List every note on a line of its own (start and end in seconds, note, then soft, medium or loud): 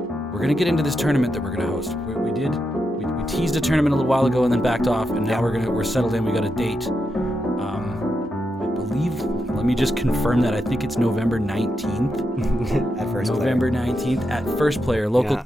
0.10 0.35 D#2 medium
0.39 0.58 F#3 soft
0.39 0.58 G#3 soft
0.39 0.58 A#3 soft
0.39 0.59 C#4 soft
0.39 0.59 F4 medium
0.68 0.93 D#2 medium
0.68 0.94 D#3 medium
0.98 1.17 F#3 soft
0.98 1.17 G#3 soft
0.98 1.17 A#3 soft
0.98 1.17 C#4 soft
0.98 1.18 F4 soft
1.27 1.52 D#2 medium
1.57 1.76 F#3 soft
1.57 1.76 G#3 soft
1.57 1.76 A#3 soft
1.57 1.76 C#4 soft
1.57 1.77 F4 medium
1.86 2.11 D#2 medium
2.15 2.34 F#3 soft
2.15 2.35 G#3 soft
2.15 2.35 A#3 soft
2.15 2.35 C#4 soft
2.15 2.35 F4 medium
2.45 2.70 D#2 medium
2.45 2.70 D#3 medium
2.74 2.93 F#3 soft
2.74 2.93 G#3 soft
2.74 2.94 A#3 soft
2.74 2.94 C#4 soft
2.74 2.94 F4 soft
3.04 3.29 D#2 medium
3.04 3.29 D#3 medium
3.33 3.52 F#3 soft
3.33 3.52 G#3 soft
3.33 3.52 A#3 soft
3.33 3.52 C#4 soft
3.33 3.53 F4 medium
3.62 3.87 E2 medium
3.91 4.11 F#3 soft
3.91 4.11 A3 soft
3.91 4.11 C#4 soft
3.91 4.11 D4 soft
3.91 4.12 E4 medium
4.21 4.46 B1 medium
4.21 4.46 B2 medium
4.50 4.70 F#3 soft
4.50 4.70 A3 soft
4.50 4.70 C#4 soft
4.50 4.70 D4 soft
4.50 4.70 E4 medium
4.79 5.05 B1 medium
4.79 5.05 B2 medium
5.09 5.28 F#3 medium
5.09 5.28 A3 soft
5.09 5.29 C#4 soft
5.09 5.29 D4 soft
5.09 5.29 E4 medium
5.38 5.63 B1 medium
5.38 5.63 B2 medium
5.67 5.87 F#3 soft
5.67 5.87 A3 soft
5.67 5.87 C#4 soft
5.67 5.87 D4 soft
5.67 5.87 E4 medium
5.97 6.22 B1 medium
6.26 6.45 F#3 medium
6.26 6.45 A3 soft
6.26 6.45 C#4 soft
6.26 6.46 D4 soft
6.26 6.46 E4 medium
6.56 6.81 B1 medium
6.85 7.04 F#3 soft
6.85 7.04 A3 soft
6.85 7.04 C#4 soft
6.85 7.05 D4 soft
6.85 7.04 E4 medium
7.15 7.39 D2 medium
7.15 7.39 F#3 medium
7.43 7.63 F#3 soft
7.43 7.63 B3 soft
7.43 7.63 C4 soft
7.43 7.63 D4 soft
7.43 7.63 E4 medium
7.73 7.98 A1 medium
7.73 7.98 A2 medium
8.01 8.21 F#3 soft
8.01 8.21 B3 soft
8.01 8.21 C4 soft
8.01 8.21 D4 soft
8.01 8.21 E4 medium
8.31 8.56 G2 medium
8.60 8.79 G3 soft
8.60 8.79 A3 soft
8.60 8.80 C4 soft
8.60 8.80 E4 soft
8.60 8.80 F4 medium
8.91 9.15 D2 medium
9.19 9.38 G3 soft
9.19 9.38 A3 soft
9.19 9.38 C4 soft
9.19 9.38 E4 soft
9.19 9.39 F4 soft
9.49 9.73 D2 medium
9.78 9.97 G3 soft
9.78 9.97 A3 soft
9.78 9.97 C4 soft
9.78 9.97 E4 soft
9.78 9.97 F4 soft
10.08 10.32 D2 medium
10.08 10.32 D3 medium
10.37 10.56 G3 soft
10.37 10.56 A3 soft
10.37 10.56 C4 soft
10.37 10.56 E4 soft
10.37 10.56 F4 soft
10.66 10.91 D2 medium
10.95 11.14 G3 medium
10.95 11.14 A3 soft
10.95 11.15 C4 soft
10.95 11.15 E4 soft
10.95 11.15 F4 medium
11.25 11.49 D2 medium
11.54 11.73 G3 medium
11.54 11.73 A3 soft
11.54 11.73 C4 soft
11.54 11.73 E4 soft
11.54 11.73 F4 soft
11.83 12.08 D2 medium
12.11 12.31 G3 soft
12.11 12.31 A3 soft
12.11 12.31 C4 soft
12.11 12.31 E4 soft
12.11 12.31 F4 medium
12.41 12.66 D2 medium
12.70 12.89 G3 soft
12.70 12.90 A3 soft
12.70 12.90 C4 soft
12.70 12.90 E4 soft
12.70 12.90 F4 medium
13.00 13.25 A#1 medium
13.28 13.48 G#3 soft
13.28 13.48 A#3 soft
13.28 13.48 C4 soft
13.28 13.48 D#4 soft
13.28 13.48 G4 soft
13.58 13.83 F1 medium
13.87 14.07 G#3 soft
13.87 14.07 A#3 soft
13.87 14.07 C4 soft
13.87 14.07 D#4 soft
13.87 14.07 G4 soft
14.17 14.42 F1 medium
14.46 14.65 G#3 medium
14.46 14.65 A#3 soft
14.46 14.65 C4 soft
14.46 14.66 D#4 soft
14.46 14.66 G4 medium
14.75 14.99 F1 medium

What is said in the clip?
we're gonna get into this tournament that we're gonna host. We, we did we, we teased a tournament a little while ago and then backed off, and now Yeah. we're gonna we're settled in. We got a date. Um, I believe. Let me just confirm that. I think it's November nineteenth. At first, November nineteenth at First Player, local Yeah.